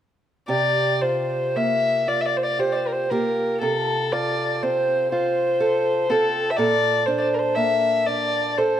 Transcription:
0.48 3.60 C3 medium
0.48 2.58 G4 soft
0.48 1.03 D5 medium
1.02 2.07 F4 soft
1.02 1.58 C5 medium
1.56 3.10 A#3 soft
1.56 2.10 E5 medium
2.08 3.11 F4 soft
2.08 2.23 D5 medium
2.21 2.27 E5 soft
2.26 2.39 D5 medium
2.37 2.45 C5 soft
2.43 2.62 D5 medium
2.59 3.11 G4 soft
2.59 2.74 C5 medium
2.72 2.89 C5 medium
2.72 2.77 D5 soft
2.87 2.94 A#4 soft
2.92 3.12 C5 medium
3.10 3.72 A#3 soft
3.10 4.12 F4 soft
3.10 3.62 G4 soft
3.10 3.60 A#4 medium
3.60 6.57 C3 medium
3.60 4.14 A4 medium
3.60 5.60 A4 soft
4.12 5.12 F4 soft
4.12 4.55 D5 medium
4.55 4.65 D5 soft
4.63 6.08 C4 soft
4.63 5.11 C5 medium
5.12 6.10 F4 soft
5.12 6.11 C5 medium
5.60 6.11 A4 medium
6.10 6.67 C4 soft
6.10 7.07 F4 soft
6.10 6.52 A4 medium
6.10 6.59 A4 medium
6.50 6.58 E5 medium
6.56 8.80 A#2 medium
6.56 8.57 A4 medium
6.56 7.08 D5 medium
7.06 8.06 D4 soft
7.06 7.20 C5 medium
7.18 7.36 C5 medium
7.18 7.22 D5 soft
7.34 7.41 A#4 soft
7.39 7.57 C5 medium
7.55 8.80 A#3 soft
7.55 8.08 E5 medium
8.07 8.80 D4 soft
8.07 8.59 D5 medium
8.57 8.80 A4 medium
8.57 8.80 C5 medium

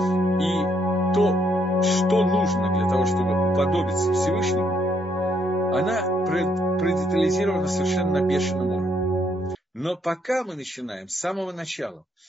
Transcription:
0.00 9.03 F#2 medium
0.00 9.04 F#3 medium
0.00 9.55 F#4 medium
0.00 9.08 B4 medium
0.00 9.55 C#5 medium
0.00 9.55 G#5 medium
0.00 9.55 B5 medium
9.04 9.55 F#2 medium
9.04 9.55 F#3 medium

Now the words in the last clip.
и то, что нужно для того, чтобы уподобиться Всевышнему, она продетализирована совершенно на бешеном уровне. Но пока мы начинаем с самого начала,